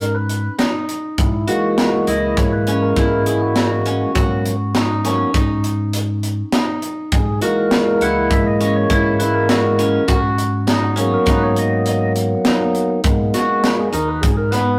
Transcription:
0.00 0.47 G#2 medium
0.00 0.65 C#4 medium
0.00 0.58 D#4 medium
0.00 0.16 A#4 medium
0.00 closed hi-hat medium
0.15 0.70 B4 medium
0.29 closed hi-hat medium
0.59 2.03 D#4 medium
0.59 snare medium
0.59 closed hi-hat medium
0.89 closed hi-hat medium
1.18 1.45 G#2 medium
1.18 1.49 E4 medium
1.18 kick loud
1.18 closed hi-hat medium
1.48 4.11 E3 medium
1.48 4.11 G#3 soft
1.48 4.12 A#3 medium
1.48 2.77 F#4 medium
1.48 2.10 F#4 loud
1.48 closed hi-hat medium
1.78 snare loud
1.78 closed hi-hat medium
2.07 2.34 C#2 medium
2.07 2.97 E4 medium
2.07 2.38 D#5 medium
2.07 closed hi-hat medium
2.37 2.91 G#2 loud
2.37 2.53 C#5 medium
2.37 kick loud
2.37 snare soft
2.37 closed hi-hat medium
2.52 2.83 B4 medium
2.67 3.86 C#4 medium
2.67 closed hi-hat medium
2.82 3.23 A#4 medium
2.96 4.03 G#2 medium
2.96 3.26 E4 medium
2.96 kick medium
2.96 snare soft
2.96 closed hi-hat medium
3.26 4.66 E4 medium
3.26 3.42 G#4 medium
3.26 closed hi-hat medium
3.41 4.26 F#4 medium
3.56 4.15 F#4 medium
3.56 snare loud
3.56 closed hi-hat medium
3.86 5.04 C#4 medium
3.86 closed hi-hat medium
4.14 5.22 G#2 medium
4.14 4.54 F#3 soft
4.14 4.55 A#3 soft
4.14 4.55 B3 medium
4.14 5.45 F#4 medium
4.14 kick loud
4.14 closed hi-hat medium
4.46 closed hi-hat medium
4.75 5.34 D#4 medium
4.75 snare loud
4.75 closed hi-hat medium
5.04 5.31 F#3 soft
5.04 5.31 A#3 soft
5.04 5.31 B3 medium
5.04 6.59 C#4 medium
5.04 snare soft
5.04 closed hi-hat medium
5.34 6.41 G#2 medium
5.34 6.52 D#4 medium
5.34 kick loud
5.34 closed hi-hat medium
5.64 closed hi-hat medium
5.93 closed hi-hat medium
6.23 closed hi-hat medium
6.52 7.97 D#4 medium
6.52 snare loud
6.52 closed hi-hat medium
6.82 closed hi-hat medium
7.12 7.39 G#2 medium
7.12 7.40 G#4 medium
7.12 kick loud
7.12 closed hi-hat medium
7.41 10.04 E3 medium
7.41 10.04 G#3 soft
7.41 10.05 A#3 medium
7.41 8.72 F#4 medium
7.41 8.04 A#4 medium
7.41 closed hi-hat medium
7.71 snare loud
7.71 closed hi-hat medium
8.01 8.28 C#2 medium
8.01 8.90 E4 medium
8.01 8.32 F#5 medium
8.01 closed hi-hat medium
8.31 8.84 G#2 medium
8.31 8.46 E5 medium
8.31 kick loud
8.31 closed hi-hat medium
8.46 8.76 D#5 medium
8.61 9.78 C#4 medium
8.61 closed hi-hat medium
8.76 9.21 C#5 loud
8.90 9.97 G#2 medium
8.90 9.19 E4 medium
8.90 kick medium
8.90 closed hi-hat medium
9.19 10.59 E4 medium
9.19 9.34 B4 medium
9.19 closed hi-hat medium
9.34 10.19 A#4 medium
9.49 10.07 F#4 medium
9.49 snare loud
9.49 closed hi-hat medium
9.79 10.96 C#4 medium
9.79 closed hi-hat medium
10.08 11.15 G#2 medium
10.08 11.38 F#4 medium
10.08 kick loud
10.08 closed hi-hat medium
10.38 closed hi-hat medium
10.67 11.25 D#4 medium
10.67 10.82 G#4 medium
10.67 snare loud
10.67 closed hi-hat medium
10.83 10.98 F#4 medium
10.96 13.01 F#3 medium
10.96 13.01 A#3 soft
10.96 13.02 B3 medium
10.96 12.50 C#4 medium
10.96 11.13 G#4 medium
10.96 closed hi-hat medium
11.14 11.28 A#4 medium
11.26 12.34 G#2 loud
11.26 12.45 D#4 medium
11.26 11.43 B4 medium
11.26 kick loud
11.26 snare soft
11.26 closed hi-hat medium
11.43 11.58 C#5 medium
11.56 12.13 D#5 medium
11.56 closed hi-hat medium
11.86 closed hi-hat medium
12.16 closed hi-hat medium
12.45 13.89 D#4 medium
12.45 snare loud
12.45 closed hi-hat medium
12.75 closed hi-hat medium
13.03 13.31 G#2 medium
13.03 13.89 G#3 soft
13.03 13.89 A#3 medium
13.03 13.89 B3 medium
13.03 kick loud
13.03 closed hi-hat medium
13.34 14.64 F#4 medium
13.34 snare soft
13.34 closed hi-hat medium
13.64 13.71 B4 loud
13.64 snare loud
13.64 closed hi-hat medium
13.79 13.94 G#4 medium
13.93 14.20 D#2 medium
13.93 14.78 D#4 medium
13.93 14.09 A#4 medium
13.93 closed hi-hat medium
14.08 14.22 B4 medium
14.21 14.77 G#2 loud
14.21 14.36 G#4 medium
14.21 kick loud
14.21 closed hi-hat medium
14.37 14.53 A#4 medium
14.51 14.78 B3 medium
14.51 14.78 B4 medium
14.51 snare soft
14.51 closed hi-hat medium

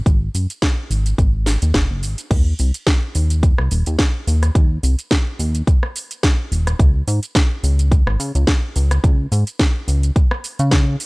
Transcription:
0.06 0.30 G#1 loud
0.06 kick loud
0.06 closed hi-hat medium
0.06 shaker soft
0.34 0.47 F#2 medium
0.34 open hi-hat medium
0.34 shaker medium
0.50 closed hi-hat medium
0.50 shaker soft
0.62 kick loud
0.62 snare loud
0.62 closed hi-hat medium
0.62 shaker soft
0.90 1.14 G#1 medium
0.90 open hi-hat medium
0.90 shaker medium
1.06 closed hi-hat medium
1.06 shaker soft
1.18 1.57 G#1 medium
1.18 kick loud
1.18 closed hi-hat medium
1.18 shaker soft
1.46 snare medium
1.46 open hi-hat loud
1.46 shaker medium
1.62 1.72 D#2 medium
1.62 closed hi-hat medium
1.62 shaker soft
1.74 1.87 F#1 loud
1.74 kick loud
1.74 snare loud
1.74 closed hi-hat medium
1.74 shaker soft
1.90 2.05 F#1 loud
2.03 2.15 G#1 medium
2.03 open hi-hat medium
2.03 shaker medium
2.18 closed hi-hat medium
2.18 shaker soft
2.31 2.54 D#2 loud
2.31 kick loud
2.31 closed hi-hat medium
2.31 crash loud
2.31 shaker soft
2.59 2.72 C2 medium
2.59 open hi-hat loud
2.59 shaker medium
2.74 closed hi-hat medium
2.74 shaker soft
2.87 kick loud
2.87 snare loud
2.87 closed hi-hat medium
2.87 shaker soft
3.15 3.54 D#2 medium
3.15 open hi-hat loud
3.15 shaker medium
3.30 closed hi-hat medium
3.30 shaker soft
3.43 kick loud
3.43 closed hi-hat medium
3.43 shaker soft
3.58 3.69 C2 medium
3.58 cross-stick medium
3.71 3.84 D#1 loud
3.71 open hi-hat loud
3.71 shaker medium
3.86 3.97 D#2 loud
3.86 closed hi-hat medium
3.86 shaker soft
3.99 kick loud
3.99 snare loud
3.99 closed hi-hat medium
3.99 shaker soft
4.27 4.50 D#2 loud
4.27 open hi-hat loud
4.27 shaker medium
4.43 cross-stick medium
4.43 closed hi-hat medium
4.43 shaker soft
4.55 4.78 D#2 loud
4.55 kick loud
4.55 closed hi-hat medium
4.55 shaker soft
4.83 4.96 C2 medium
4.83 open hi-hat loud
4.83 shaker medium
4.99 closed hi-hat medium
4.99 shaker soft
5.11 kick loud
5.11 snare loud
5.11 closed hi-hat medium
5.11 shaker soft
5.39 5.62 D#2 medium
5.39 open hi-hat loud
5.39 shaker medium
5.55 closed hi-hat medium
5.55 shaker soft
5.67 kick loud
5.67 closed hi-hat medium
5.67 shaker soft
5.83 cross-stick medium
5.96 open hi-hat loud
5.96 shaker medium
6.11 closed hi-hat medium
6.11 shaker soft
6.23 kick loud
6.23 snare loud
6.23 closed hi-hat medium
6.23 shaker soft
6.51 6.75 D#1 medium
6.51 open hi-hat loud
6.51 shaker medium
6.67 cross-stick medium
6.67 closed hi-hat medium
6.67 shaker soft
6.79 7.03 C#2 loud
6.79 kick loud
6.79 closed hi-hat medium
6.79 shaker soft
7.08 7.20 G#2 medium
7.08 open hi-hat loud
7.08 shaker medium
7.23 closed hi-hat medium
7.23 shaker soft
7.35 kick loud
7.35 snare loud
7.35 closed hi-hat medium
7.35 shaker soft
7.63 8.02 C#2 medium
7.63 open hi-hat loud
7.63 shaker medium
7.79 closed hi-hat medium
7.79 shaker soft
7.92 kick loud
7.92 closed hi-hat medium
7.92 shaker soft
8.07 8.17 G#1 medium
8.07 cross-stick medium
8.19 8.32 C#3 loud
8.19 open hi-hat loud
8.19 shaker medium
8.35 8.45 C#2 loud
8.35 closed hi-hat medium
8.35 shaker soft
8.47 kick loud
8.47 snare loud
8.47 closed hi-hat medium
8.47 shaker soft
8.76 8.99 C#2 loud
8.76 open hi-hat loud
8.76 shaker medium
8.91 cross-stick medium
8.91 closed hi-hat medium
8.91 shaker soft
9.04 9.27 C#2 loud
9.04 kick loud
9.04 closed hi-hat soft
9.04 shaker soft
9.32 9.44 G#2 medium
9.32 open hi-hat loud
9.32 shaker medium
9.47 closed hi-hat medium
9.47 shaker soft
9.59 kick loud
9.59 snare loud
9.59 closed hi-hat medium
9.59 shaker soft
9.88 10.11 C#2 medium
9.88 open hi-hat loud
9.88 shaker medium
10.03 closed hi-hat medium
10.03 shaker soft
10.16 kick loud
10.16 closed hi-hat soft
10.16 shaker soft
10.31 cross-stick medium
10.44 open hi-hat loud
10.44 shaker medium
10.59 10.96 C#3 medium
10.59 closed hi-hat medium
10.59 shaker soft
10.71 kick loud
10.71 snare loud
10.71 closed hi-hat medium
10.71 shaker soft
11.00 open hi-hat loud
11.00 shaker medium

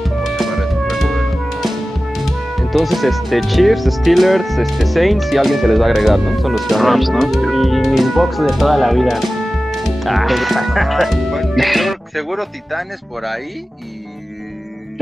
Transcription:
0.00 0.96 A#3 medium
0.00 0.97 D4 medium
0.00 0.97 E4 medium
0.00 0.98 F#4 medium
0.05 0.32 A#1 loud
0.05 kick loud
0.10 0.74 D5 loud
0.26 ride medium
0.39 snare loud
0.39 hi-hat pedal soft
0.39 ride medium
0.58 kick medium
0.70 0.96 A#1 medium
0.70 1.37 C#5 loud
0.70 kick medium
0.90 snare soft
0.90 ride medium
0.99 1.28 B1 medium
0.99 3.49 C#4 medium
0.99 3.50 D4 medium
0.99 3.50 F#5 medium
0.99 kick loud
0.99 ride medium
1.03 3.51 A4 medium
1.33 1.69 B4 medium
1.33 kick medium
1.52 ride medium
1.63 snare loud
1.63 hi-hat pedal medium
1.63 ride medium
1.68 1.98 A4 medium
1.96 2.33 A4 medium
1.96 kick medium
2.15 2.26 C#2 medium
2.15 snare soft
2.15 ride medium
2.27 2.64 B4 medium
2.27 kick medium
2.27 ride medium
2.58 2.85 A1 medium
2.58 kick medium
2.62 2.95 A4 medium
2.78 ride medium
2.91 3.27 B4 medium
2.91 snare loud
2.91 hi-hat pedal soft
2.91 ride medium
3.10 kick medium
3.24 3.90 G4 medium
3.24 snare soft
3.42 3.52 G#1 medium
3.42 ride medium
3.52 3.80 A1 medium
3.52 4.77 B3 medium
3.52 4.77 C#4 medium
3.52 4.78 E4 medium
3.52 kick loud
3.52 ride medium
3.56 4.79 G4 medium
3.86 4.02 B1 medium
3.86 4.19 A4 medium
3.86 kick medium
4.05 ride medium
4.16 4.83 A4 medium
4.16 snare loud
4.16 hi-hat pedal medium
4.16 ride medium
4.49 4.75 C#2 medium
4.68 snare soft
4.68 ride medium
4.78 5.07 D2 loud
4.78 6.03 A3 medium
4.78 6.04 C4 medium
4.78 6.05 D#4 medium
4.78 kick medium
4.78 ride medium
4.82 6.05 F#4 medium
5.11 5.38 D2 medium
5.11 kick medium
5.15 5.43 D5 medium
5.32 ride medium
5.44 5.80 D5 loud
5.44 snare loud
5.44 hi-hat pedal soft
5.44 ride medium
5.63 kick medium
5.76 6.02 F#1 medium
5.76 6.03 C#5 medium
5.76 kick medium
5.95 snare soft
5.95 ride medium
6.04 6.33 G1 medium
6.04 7.91 A3 medium
6.04 7.92 B3 medium
6.04 7.93 D4 medium
6.04 6.11 C5 medium
6.04 kick loud
6.04 ride medium
6.09 7.93 F#4 medium
6.09 6.43 C#5 medium
6.38 6.74 B4 medium
6.38 kick loud
6.57 snare soft
6.57 ride medium
6.69 7.03 A4 medium
6.69 snare loud
6.69 hi-hat pedal medium
6.69 ride medium
7.02 7.32 A4 medium
7.02 kick medium
7.21 7.31 B1 medium
7.21 ride medium
7.31 7.38 A#4 medium
7.31 kick medium
7.31 ride medium
7.36 7.66 B4 loud
7.64 7.91 G1 medium
7.64 kick medium
7.68 7.96 A4 medium
7.84 ride medium
7.95 8.56 A3 soft
7.95 8.59 B3 soft
7.95 8.60 D4 soft
7.95 8.60 F#4 medium
7.95 snare loud
7.95 hi-hat pedal soft
7.95 ride medium
8.00 8.34 B4 medium
8.16 kick medium
8.32 8.57 G#4 medium
8.48 8.58 F1 medium
8.48 snare soft
8.48 ride medium
8.57 9.82 A3 medium
8.57 9.83 C#4 medium
8.57 9.84 E4 medium
8.57 8.65 A4 medium
8.57 kick loud
8.57 ride medium
8.62 8.93 G#4 medium
8.62 9.84 G#5 medium
8.91 9.22 A4 medium
8.91 kick medium
9.10 snare soft
9.10 ride medium
9.22 snare loud
9.22 hi-hat pedal medium
9.22 ride medium
9.26 9.89 A4 medium
9.54 kick medium
9.74 snare soft
9.74 ride medium
9.83 11.08 A3 medium
9.83 11.09 C#4 medium
9.83 11.10 E4 medium
9.83 kick medium
9.83 ride medium
9.88 11.11 F#4 medium
10.16 kick loud
10.21 10.85 B4 loud
10.37 ride medium
10.49 snare loud
10.49 hi-hat pedal soft
10.49 ride medium
10.68 kick medium
10.81 11.48 E5 loud
10.81 kick medium
11.01 snare soft
11.01 ride medium
11.10 11.38 E2 loud
11.10 11.93 G3 medium
11.10 11.93 B3 medium
11.10 11.93 D4 medium
11.10 kick medium
11.10 ride medium
11.14 11.93 F#4 medium
11.43 11.77 D5 medium
11.43 kick medium
11.63 ride medium
11.74 snare loud
11.74 hi-hat pedal medium
11.74 ride medium
11.78 11.93 D5 loud

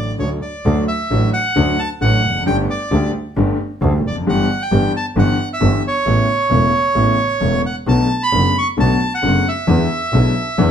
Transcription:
0.00 0.14 A1 medium
0.00 0.15 A1 medium
0.00 0.15 A2 medium
0.00 0.14 D3 medium
0.00 0.14 F#3 medium
0.00 0.15 A3 medium
0.00 0.16 F#4 medium
0.00 0.15 D5 medium
0.18 0.38 D2 medium
0.18 0.38 D3 medium
0.18 0.38 F#3 medium
0.18 0.38 A3 soft
0.18 0.38 F#4 medium
0.18 0.29 C#5 medium
0.42 0.84 D5 medium
0.65 0.84 D2 loud
0.65 0.84 D2 medium
0.65 0.84 D3 medium
0.65 0.84 F#3 medium
0.65 0.84 A3 medium
0.65 0.84 F#4 medium
0.88 1.30 E5 medium
1.10 1.30 A1 medium
1.10 1.30 A2 medium
1.10 1.29 D3 medium
1.10 1.29 F#3 medium
1.10 1.30 A3 medium
1.10 1.30 F#4 medium
1.33 1.80 F#5 loud
1.56 1.75 D2 medium
1.56 1.75 D2 loud
1.56 1.75 D3 loud
1.56 1.75 F#3 medium
1.56 1.75 A3 medium
1.56 1.75 F#4 medium
1.79 1.89 A5 loud
2.01 2.20 A1 medium
2.01 2.20 A1 loud
2.01 2.20 A2 medium
2.01 2.20 D3 medium
2.01 2.20 F#3 medium
2.01 2.20 A3 medium
2.01 2.20 F#4 medium
2.01 2.43 F#5 loud
2.24 2.46 F1 medium
2.29 2.35 E2 medium
2.35 2.41 F2 medium
2.40 2.46 F#2 medium
2.46 2.65 G1 medium
2.46 2.66 G1 loud
2.46 2.65 G2 medium
2.46 2.65 D3 medium
2.46 2.65 G3 medium
2.46 2.65 A3 medium
2.46 2.65 G4 medium
2.46 2.57 G5 loud
2.70 3.11 D5 medium
2.91 3.10 D2 medium
2.91 3.10 D2 loud
2.91 3.10 D3 medium
2.91 3.10 G3 medium
2.91 3.10 A3 medium
2.91 3.10 G4 medium
3.36 3.55 G1 loud
3.36 3.55 G2 loud
3.36 3.55 D3 medium
3.36 3.55 G3 medium
3.36 3.55 A3 medium
3.36 3.55 G4 medium
3.81 4.00 D2 medium
3.81 4.00 D2 loud
3.81 4.00 D3 medium
3.81 4.00 G3 medium
3.81 4.00 A3 medium
3.81 4.00 G4 medium
4.05 4.26 F1 medium
4.05 4.16 D5 medium
4.09 4.15 E2 medium
4.15 4.21 F2 medium
4.21 4.26 F#2 medium
4.27 4.45 G1 loud
4.27 4.45 G2 loud
4.27 4.45 E3 medium
4.27 4.45 G3 medium
4.27 4.45 B3 medium
4.27 4.45 G4 medium
4.27 4.62 F#5 loud
4.62 4.93 G5 loud
4.71 4.90 G1 loud
4.71 4.90 G1 medium
4.71 4.91 G2 medium
4.71 4.90 E3 medium
4.71 4.90 G3 medium
4.71 4.90 B3 medium
4.71 4.91 G4 medium
4.97 5.06 A5 medium
5.16 5.35 G1 loud
5.16 5.35 G2 loud
5.16 5.35 E3 medium
5.16 5.35 G3 medium
5.16 5.35 B3 medium
5.16 5.35 G4 medium
5.16 5.49 F#5 loud
5.53 5.83 E5 loud
5.60 5.80 G1 medium
5.60 5.80 G1 loud
5.60 5.80 G2 medium
5.60 5.79 E3 medium
5.60 5.79 G3 medium
5.60 5.80 B3 medium
5.60 5.80 G4 medium
5.88 7.62 C#5 loud
6.05 6.25 A1 loud
6.05 6.25 A2 medium
6.05 6.24 C#3 medium
6.05 6.25 A3 medium
6.05 6.25 B3 medium
6.05 6.25 E4 medium
6.50 6.69 E1 loud
6.50 6.69 E1 medium
6.50 6.69 E2 medium
6.50 6.69 C#3 medium
6.50 6.69 A3 medium
6.50 6.69 B3 medium
6.50 6.70 E4 medium
6.95 7.14 A1 medium
6.95 7.15 A1 loud
6.95 7.14 A2 medium
6.95 7.14 C#3 medium
6.95 7.14 A3 medium
6.95 7.14 B3 medium
6.95 7.15 E4 medium
7.40 7.60 E1 medium
7.40 7.60 E2 medium
7.40 7.60 C#3 medium
7.40 7.60 A3 medium
7.40 7.60 B3 medium
7.40 7.60 E4 medium
7.66 7.76 F#5 medium
7.87 8.06 B1 medium
7.87 8.06 B2 medium
7.87 8.06 D3 medium
7.87 8.06 A3 medium
7.87 8.06 B3 medium
7.87 8.06 F#4 medium
7.87 8.22 A5 loud
8.23 8.57 B5 loud
8.32 8.51 F#1 medium
8.32 8.51 F#1 loud
8.32 8.51 F#2 medium
8.32 8.51 D3 medium
8.32 8.51 A3 medium
8.32 8.51 B3 medium
8.32 8.51 F#4 medium
8.58 8.68 C#6 loud
8.77 8.96 B1 loud
8.77 8.96 B2 medium
8.77 8.96 D3 medium
8.77 8.96 A3 medium
8.77 8.96 B3 medium
8.77 8.96 F#4 medium
8.77 9.13 A5 loud
9.15 9.48 F#5 loud
9.22 9.41 F#1 medium
9.22 9.42 F#1 loud
9.22 9.41 F#2 medium
9.22 9.41 D3 medium
9.22 9.41 A3 medium
9.22 9.41 B3 medium
9.22 9.41 F#4 medium
9.48 10.70 E5 loud
9.67 9.86 E2 medium
9.67 9.86 E2 loud
9.67 9.86 D3 medium
9.67 9.86 E3 loud
9.67 9.86 G#3 medium
9.67 9.86 B3 medium
9.67 9.86 E4 medium
10.12 10.31 B1 loud
10.12 10.31 B1 medium
10.12 10.32 B2 loud
10.12 10.31 D3 medium
10.12 10.32 G#3 medium
10.12 10.32 B3 medium
10.12 10.32 E4 medium
10.58 10.70 E2 loud
10.58 10.70 D3 medium
10.58 10.70 E3 loud
10.58 10.70 G#3 medium
10.58 10.70 B3 medium
10.58 10.70 E4 medium

